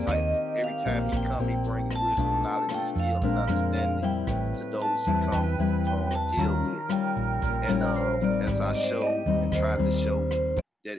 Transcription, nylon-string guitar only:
Already playing: A#3 C4 G4
0.07 D#3
0.86 A#3 C4 G4
1.12 A#2
1.39 A#3 C4 G4
2.17 B2 A3 D4 F4
2.70 A3 D4 F4
3.23 A#2 G#3 C4 D4
3.49 G#3 C4 D4
4.02 G3 C4 E4
4.28 A2
5.07 G3 C4 E4
5.33 E3
5.59 G3 C4 E4
6.38 D#3 G3 C#4 F4
6.89 G3 C#4 F4
7.43 A#2
7.68 G3 C#4 F4
8.21 G3 C4 D#4
8.47 G#2
9.27 G3 C4 D#4
9.53 D#3
9.79 G3 C4 D#4
10.57 G#2 F#3 A#3 C4

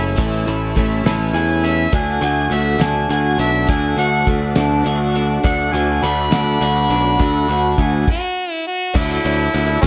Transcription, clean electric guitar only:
Already playing: A3 C#4 E4
0.18 A2
0.48 E4
0.77 A3
1.06 C#4
1.34 E4
1.63 C#4
1.92 D3
2.21 F#4
2.52 A3
2.80 D4
3.10 F#4
3.39 D4
3.68 D3
3.98 F#4
4.28 A3
4.56 D4
4.86 F#4
5.16 D4
5.45 D3
5.75 F#4
6.04 A3
6.32 D4
6.61 F#4
6.90 D4
7.19 D3
7.50 F#4
7.79 A3

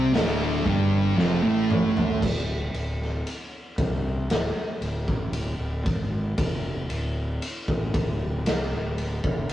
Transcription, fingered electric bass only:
0.13 D1
0.66 G1
1.17 F1
1.42 A1
2.23 D1
2.72 D1
3.78 C2
4.30 D1
4.55 muted fingered electric bass stroke
4.81 D1
5.08 A1
5.32 D1
5.58 D1
5.86 G#1
6.38 F1
6.89 D1
7.68 A1
7.94 D1
8.45 C2
8.71 D1
9.24 F1

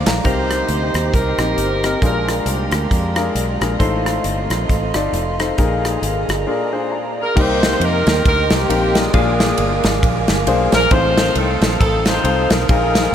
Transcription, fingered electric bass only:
0.06 A#1
0.24 C2
0.69 D2
0.94 D#2
1.13 C2
1.38 A#1
1.56 G1
2.02 A#1
2.46 C2
2.71 D2
2.91 F2
3.35 B1
3.61 A#1
3.80 A1
4.24 G1
4.50 A#1
4.69 A1
4.94 G1
5.13 F1
5.58 A#1
6.02 G#1
6.29 G1
7.37 C2
7.80 F2
8.07 D#2
8.25 D2
8.51 C2
8.70 A#1
9.14 A#1
9.58 G1
9.84 G#1
10.03 A#1
10.28 G1
10.47 B1
10.73 A#1
10.91 A1
11.35 C2
11.61 A#1
11.80 A1
12.24 C2
12.51 B1
12.69 A#1

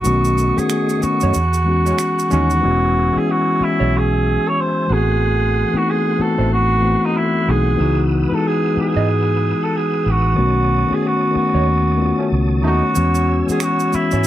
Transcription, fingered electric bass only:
0.06 B1
0.58 muted fingered electric bass stroke
1.03 muted fingered electric bass stroke
1.23 F#2
1.36 E2
2.32 D#2
2.65 E1
3.16 muted fingered electric bass stroke
3.61 muted fingered electric bass stroke
3.81 B1
4.90 A1
5.74 muted fingered electric bass stroke
6.19 muted fingered electric bass stroke
6.39 A1
7.49 B1
7.80 C#2
8.32 muted fingered electric bass stroke
8.77 muted fingered electric bass stroke
8.96 G#2
10.06 A1
10.39 B1
10.91 muted fingered electric bass stroke
11.36 muted fingered electric bass stroke
11.55 D#2
12.32 C#2
12.64 D#2
12.97 E2
13.49 muted fingered electric bass stroke
13.94 muted fingered electric bass stroke
14.13 G#2

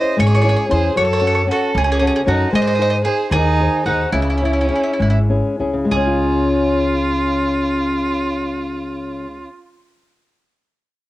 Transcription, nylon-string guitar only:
Already playing: C#4 E4 G#4
0.17 G#3
0.44 C#4 E4 G#4
0.69 C#4 E4 G#4
0.96 F#3
1.21 C#4 F#4 A4
1.47 C#4 F#4 A4
1.75 C#3
2.01 C#4 F#4 A4
2.26 C#4 F#4 A4
2.52 G#3
2.79 D#4 G#4 C5
3.05 D#4 G#4 C5
3.32 D#3
3.60 D#4 G#4 C5
3.87 D#4 G#4 C5
4.13 C#3
4.42 C#4 E4 G#4
4.69 C#4 E4 G#4
4.99 G#3
5.29 C#4 E4 G#4
5.59 C#4 E4 G#4
5.73 C#3
5.85 G#3
5.96 C#4
6.07 F4

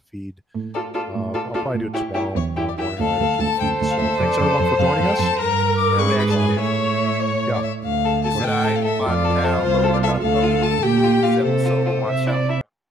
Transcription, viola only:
0.76 F4
0.95 F4
1.34 F4
1.54 F4
1.94 E4
2.14 E4
2.56 E4
2.78 E4
3.60 C5
5.39 A#4
5.99 G#4
6.61 C#5
8.45 A4
9.05 F4
10.22 A4
10.82 G4
11.45 A4
12.08 E5
12.29 D5
12.50 E5

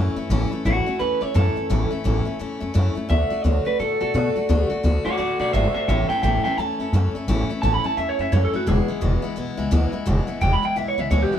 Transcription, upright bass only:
0.16 muted upright bass stroke
0.30 A1
0.51 muted upright bass stroke
0.65 A1
0.87 muted upright bass stroke
1.00 E2
1.22 F#2
1.35 F#2
1.56 muted upright bass stroke
1.70 A1
1.92 muted upright bass stroke
2.05 A1
2.27 muted upright bass stroke
2.40 E2
2.62 F#2
2.75 F#2
2.96 muted upright bass stroke
3.10 D2
3.31 muted upright bass stroke
3.44 D2
3.66 muted upright bass stroke
3.79 A2
4.01 B2
4.14 B2
4.36 muted upright bass stroke
4.49 D2
4.71 muted upright bass stroke
4.84 D2
5.05 muted upright bass stroke
5.18 A2
5.40 B2
5.53 G#1
5.75 muted upright bass stroke
5.88 A1
6.09 muted upright bass stroke
6.23 A1
6.44 muted upright bass stroke
6.58 E2
6.79 F#2
6.93 F#2
7.15 muted upright bass stroke
7.28 A1
7.50 muted upright bass stroke
7.63 A1
7.84 muted upright bass stroke
7.97 E2
8.19 F#2
8.32 F#2
8.54 muted upright bass stroke
8.67 E1
8.88 muted upright bass stroke
9.02 E1
9.23 muted upright bass stroke
9.37 B1
9.58 C#2
9.72 D2
9.93 muted upright bass stroke
10.06 E1
10.28 muted upright bass stroke
10.41 E1
10.62 muted upright bass stroke
10.76 B1
10.97 C#2
11.11 D2
11.32 muted upright bass stroke

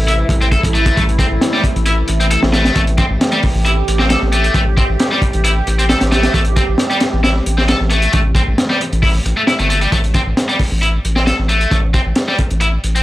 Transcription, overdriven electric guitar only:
0.07 E4
0.41 C4
0.52 A4
0.74 A3
0.97 A3
1.19 C4
1.53 G3
1.86 E4
2.20 C4
2.31 A4
2.53 A3
2.76 A3
2.98 C4
3.32 G3
3.65 E4
3.99 C4
4.10 A4
4.32 A3
4.55 A3
4.77 C4
5.11 G3
5.44 E4
5.79 C4
5.89 A4
6.12 A3
6.34 A3
6.57 C4
6.90 G3
7.23 E4
7.58 C4
7.68 A4
7.91 A3
8.13 A3
8.35 C4
8.70 G3
9.03 E4
9.37 A3
9.47 E4
9.59 A3
9.70 A3
9.81 G3
9.92 A3
10.15 C4
10.49 G3
10.82 E4
11.16 C4
11.27 A4
11.49 A3
11.71 A3
11.94 C4
12.28 G3
12.61 E4
12.96 C4

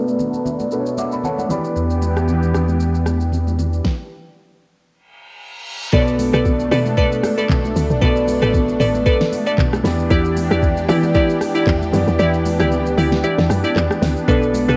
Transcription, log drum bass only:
5.93 B1
6.34 B1
6.72 B2
7.50 B1
7.76 D2
7.90 B1
8.02 B1
8.42 A1
8.80 A1
9.58 B1
9.84 E2
10.11 E2
10.51 E2
10.89 E3
11.67 E2
11.93 F#2
12.08 E2
12.19 E2
12.60 D2
12.98 D2
13.38 E2
13.50 F#2
13.76 E2
14.02 D2
14.28 B1
14.68 B1

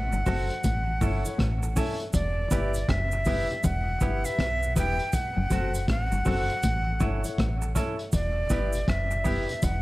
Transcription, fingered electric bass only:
Already playing: A1
0.13 G1
0.27 F#1
0.64 A1
1.02 G1
1.39 A1
2.14 E1
2.51 G1
2.89 F#1
3.64 E1
4.01 G1
4.39 B1
4.77 E1
5.38 F#1
5.51 F#1
5.88 A1
6.12 G1
6.26 F#1
6.64 A1
7.01 G1
7.38 A1
8.13 E1
8.50 G1
8.88 F#1
9.63 E1

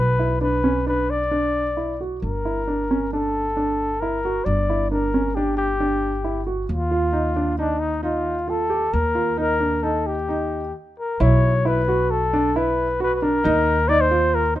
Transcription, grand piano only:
0.19 E4
0.41 D4
0.64 C#4
0.86 D4
1.31 D4
1.77 E4
2.01 F#4
2.45 E4
2.68 D4
2.91 C#4
3.13 D4
3.57 D4
4.02 E4
4.25 F#4
4.70 E4
4.92 D4
5.14 C#4
5.37 D4
5.80 D4
6.24 E4
6.47 F#4
6.91 F4
7.13 D#4
7.36 D4
7.59 D#4
8.03 D#4
8.48 F4
8.70 G4
9.15 F4
9.38 D#4
9.60 D4
9.83 D#4
10.29 D#4
11.20 E4
11.65 E4
11.88 F#4
12.33 D4
12.56 E4
13.00 F#4
13.22 D4
13.44 D#4
13.89 D#4
14.11 F4
14.56 D#4

